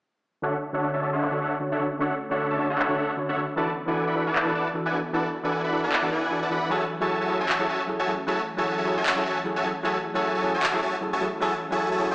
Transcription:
0.42 D3 A3 C#4 D4 F#4 A4 C#5 E5 F#5
0.73 D3 D4 F#4 A4 C#5 E5 F#5
0.93 D4 A4 C#5 E5 A5
1.01 D3 D4 F#4 C#5
1.13 D4 A4 C#5 E5 F#5
1.22 clap
1.32 D3 D4 F#4 C#5
1.41 D4 A4 C#5 E5 F#5
1.60 D3 D4 F#4 C#5
1.72 D4 A4 C#5 E5 F#5
1.80 D3 D4 F#4 C#5
1.99 D3 D4 F#4 A4 C#5 E5 F#5
2.30 D3 D4 F#4 A4 C#5 E5 F#5
2.50 D4 A4 C#5 E5 A5
2.58 D3 D4 F#4 C#5
2.70 D4 A4 C#5 E5 F#5
2.79 clap
2.89 D3 D4 F#4 C#5
2.98 D4 A4 C#5 E5 F#5
3.17 D3 D4 F#4 C#5
3.29 D4 A4 C#5 E5 F#5
3.36 D3 D4 F#4 C#5
3.56 E3 B3 D4 E4 F#4 A4 B4 D5 F#5 A5
3.86 E3 D4 E4 F#4 A4 B4 D5 F#5 G#5
4.07 E4 B4 D5 F#5 B5
4.15 E3 D4 F#4 A4
4.27 E4 B4 D5 F#5 A5
4.35 clap
4.45 E3 D4 F#4 A4
4.55 E4 B4 D5 F#5 A5
4.74 E3 D4 F#4 A4
4.86 E4 B4 D5 F#5 G#5
4.93 E3 D4 F#4 A4
5.13 E3 D4 E4 F#4 A4 B4 D5 F#5 A5
5.43 E3 D4 E4 F#4 A4 B4 D5 F#5 G#5
5.64 E4 B4 D5 F#5 B5
5.72 E3 D4 F#4 A4
5.84 E4 B4 D5 F#5 A5
5.92 clap
6.02 E3 D4 F#4 A4
6.12 E4 B4 D5 F#5 G#5
6.31 E3 D4 F#4 A4
6.42 E4 B4 D5 F#5 A5
6.50 E3 D4 E4 F#4 A4 B4 D5 F#5 B5
6.70 F#3 A3 C#4 E4 F#4 G#4 A4 C#5 E5 G#5 A5
7.00 F#3 E4 F#4 G#4 A4 C#5 E5 G#5 A5
7.21 F#4 C#5 E5 G#5 A5
7.29 F#3 E4 G#4 A4
7.41 F#4 C#5 E5 G#5 A5
7.49 clap
7.59 F#3 E4 G#4 A4
7.69 F#4 C#5 E5 G#5 A5
7.87 F#3 E4 G#4 A4
7.99 F#4 C#5 E5 G#5 A5
8.07 F#3 E4 G#4 A4
8.27 F#3 E4 F#4 G#4 A4 C#5 E5 G#5 A5
8.57 F#3 E4 F#4 G#4 A4 C#5 E5 G#5 A5
8.78 F#4 C#5 E5 G#5 A5
8.85 F#3 E4 G#4 A4
8.97 F#4 C#5 E5 G#5 A5
9.06 clap
9.16 F#3 E4 G#4 A4
9.26 F#4 C#5 E5 G#5 A5
9.44 F#3 E4 G#4 A4
9.56 F#4 C#5 E5 G#5 A5
9.64 F#3 E4 G#4 A4
9.83 F#3 E4 F#4 G#4 A4 C#5 E5 G#5 A5
10.14 F#3 E4 F#4 G#4 A4 C#5 E5 G#5 A5
10.35 F#4 C#5 E5 G#5 A5
10.42 F#3 E4 G#4 A4
10.54 F#4 C#5 E5 G#5 A5
10.63 clap
10.73 F#3 E4 G#4 A4
10.82 F#4 C#5 E5 G#5 A5
11.01 F#3 E4 G#4 A4
11.13 F#4 C#5 E5 G#5 A5
11.21 F#3 E4 G#4 A4
11.40 F#3 E4 F#4 G#4 A4 C#5 E5 G#5 A5
11.71 F#3 E4 F#4 G#4 A4 C#5 E5 G#5 A5
11.91 F#4 C#5 E5 G#5 A5
11.99 F#3 E4 G#4 A4
12.11 F#4 C#5 E5 G#5 A5

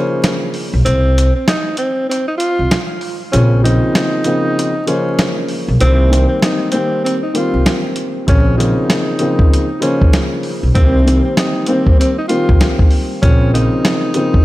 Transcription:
Already playing: C#3 F3 A#3 C#4 C5
0.24 snare, closed hi-hat
0.54 open hi-hat
0.73 B1
0.85 C2 C4, closed hi-hat
1.18 closed hi-hat
1.35 C4
1.48 D#4, snare, closed hi-hat
1.77 C4, closed hi-hat
2.09 C4, closed hi-hat
2.28 D#4
2.38 F4, closed hi-hat
2.59 C2
2.71 snare, closed hi-hat
3.01 open hi-hat
3.32 A#1 C#3 F3 A#3 C4 C#4, closed hi-hat
3.62 C#3 F3 A#3 C4 D#4, closed hi-hat
3.95 snare, closed hi-hat
4.24 C#3 F3 A#3 C4, closed hi-hat
4.59 closed hi-hat
4.86 C#3 F3 A#3 C#4 C5, closed hi-hat
5.19 snare, closed hi-hat
5.48 open hi-hat
5.68 B1
5.80 C2 D#3 G3 A#3 C4, closed hi-hat
6.10 D#3 G3 A#3 C4, closed hi-hat
6.28 C4
6.42 D#4, snare, closed hi-hat
6.72 D#3 G3 A#3 C4, closed hi-hat
7.04 C4, closed hi-hat
7.22 D#4
7.34 D#3 G3 A#3 C4 F4, closed hi-hat
7.54 C2
7.66 snare, closed hi-hat
7.96 closed hi-hat
8.27 A#1 C#3 F3 A#3 C4 C#4, kick, closed hi-hat
8.57 C#3 F3 A#3 C4 D#4, closed hi-hat
8.90 snare, closed hi-hat
9.19 C#3 F3 A#3 C4, closed hi-hat
9.39 kick
9.54 closed hi-hat
9.80 C#3 F3 A#3 C#4 C5, closed hi-hat
10.01 kick
10.13 snare, closed hi-hat
10.43 open hi-hat
10.63 B1
10.74 C2 D#3 G3 A#3 C4, kick, closed hi-hat
11.05 D#3 G3 A#3 C4, closed hi-hat
11.25 C4
11.37 D#4, snare, closed hi-hat
11.66 D#3 G3 A#3 C4, closed hi-hat
11.86 kick
11.99 C4, closed hi-hat
12.18 D#4
12.28 D#3 G3 A#3 C4 F4, closed hi-hat
12.49 C2, kick
12.61 snare, closed hi-hat
12.79 kick
12.91 open hi-hat
13.22 A#1 C#3 F3 A#3 C4 C#4, kick, closed hi-hat
13.52 C#3 F3 A#3 C4 D#4, closed hi-hat
13.85 snare, closed hi-hat
14.14 C#3 F3 A#3 C4, closed hi-hat
14.34 kick

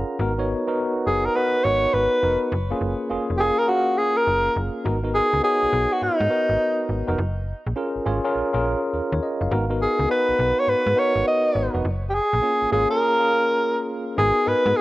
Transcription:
Already playing: C#4 F4 G#4 A#4 F5 F#5 A#5
0.19 G#1 B3 D#4 F#4 A#4
0.38 B3 D#4 F#4 C#5
0.67 B3 D#4 F#4 A#4
1.07 F#1 G#4
1.25 A#4
1.35 B3 D#4 F#4 A#4 B4
1.64 G#1 C#5
1.93 G#1 B4
2.22 F1 B3 D#4 F#4 A#4
2.52 F#1
2.70 A#3 C#4 F4 G#4
2.81 F#1
3.10 F1 A#3 C#4 F4 G#4
3.30 F1
3.37 A#3 C#4 F4 G4 G#4
3.59 A#4
3.68 A#3 C#4 F4 F#4 G#4
3.97 G#4
4.17 A#4
4.27 F#1
4.56 F#1
4.84 G#1 B3 D#4 F#4 A#4
5.03 B3 D#4 F#4 A#4
5.15 G#4
5.33 C#2
5.42 B3 D#4 F#4 G#4 C#5
5.63 B1
5.73 B1
5.92 F#4
6.02 G#2 D#4
6.20 G#2
6.29 B3 D#4 F#4 A#4
6.49 G#1
6.89 G#1
7.07 F1 B3 D#4 F#4 A#4
7.18 F#1
7.67 A#1
7.76 C#4 F4 G#4 A#4
7.96 G#1
8.06 G#1 C#4 F4 G#4 C#5
8.24 C#4 F4 G#4 A#4
8.35 A#1
8.53 A#1 C#4 F4 G#4 A#4
8.94 D#2 A#4
9.12 D#2 C#5
9.23 D#5
9.41 F#1 F5
9.51 G#1 B3 D#4 F#4 A#4
9.69 B3 D#4 F#4 A#4
9.82 G#4
9.99 C#2
10.09 B3 D#4 F#4 B4
10.29 B1
10.39 B1
10.60 C#5
10.68 G#2 B4
10.87 G#2
10.96 B3 D#4 F#4 A#4 C#5
11.16 G#1
11.27 D#5
11.55 G#1
11.74 F1 B3 D#4 F#4 B4
11.85 F#1
12.09 G4
12.14 G#4
12.33 A#1
12.42 A#3 C#4 F4 G#4
12.62 G#1
12.71 G#1 A#3 C#4 F4 G#4
12.90 A#3 C#4 F4 G#4 A#4
13.19 A#3 C#4 F4 G#4
14.17 G#1 B3 D#4 F#4 G#4 A#4
14.46 G#2 B3 D#4 F#4 A#4 B4
14.66 G#2
14.76 G#4

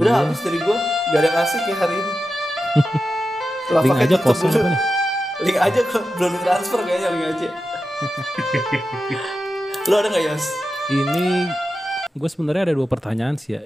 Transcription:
Already playing: D5
0.32 D5
0.60 F5
1.16 G5
1.58 F5
1.72 D5
2.30 D5
2.57 F5
2.85 A4
3.41 C5
3.67 C5
4.14 F5
4.22 D5
4.42 A5
4.48 G5
5.35 D5
5.56 D5
5.60 C5
6.03 C5
6.17 A4
6.45 G4
6.72 F4
7.00 F4
7.56 F5
7.77 F5
7.82 D5
8.23 D5
8.36 C5
8.66 A4
8.93 G4
9.23 G4
9.80 A4
10.08 C5
10.37 C5
10.63 D5
11.07 F5
11.19 G5
11.49 F5
11.75 G5
12.03 F5

